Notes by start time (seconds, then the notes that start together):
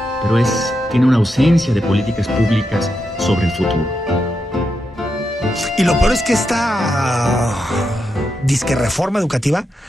Already playing: C4 C5 A5
0.43 E1 C3 E3 A3 B3 C4 E4 A4 B4 A5
0.65 E5
0.88 A1 C3 E3 A3 B3 C4 E4 A4 B4
1.35 C2 C3 E3 G3 B3 C4 E4 B4 C5
1.81 G1 C3 E3 G3 B3 C4 E4 B4 E5
2.26 C2 C3 E3 G3 B3 C4 E4 B4 E5
2.48 D5
2.70 G1 C3 E3 G3 B3 C4 E4 B4 E5
2.96 D#2
3.15 F2 C3 F3 A3 C4 F4 A4 F5
3.19 C4 F4
3.60 C2 C3 F3 A3 C4 F4 A4
4.06 F2 C3 F3 A3 C4 F4 A4 D5
4.52 C2 C3 F3 A3 C4 F4 A4 C5
4.75 C2
4.97 D2 D3 A3 D4 F4 A4 D5
5.41 A1 D3 A3 D4 F4 A4 F5
5.85 D2 D3 A3 D4 F4 A4 F5
6.11 E5
6.32 A1 D3 A3 D4 F4 A4 D5
6.56 F1 D5
6.78 G1 C3 G3 C4 D4 G4
7.02 B4
7.24 D2 C3 G3 C4 D4 G4
7.48 C5
7.69 G1 B2 D3 G3 B3 D4 G4 D5
8.14 D2 B2 D3 G3 B3 D4 G4 B4
8.37 A#1
8.60 C2 C3 E3 G3 B3 C4 E4 B4 E5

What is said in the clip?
pero es, tiene una ausencia de políticas públicas sobre el futuro. Y lo peor es que esta disque reforma educativa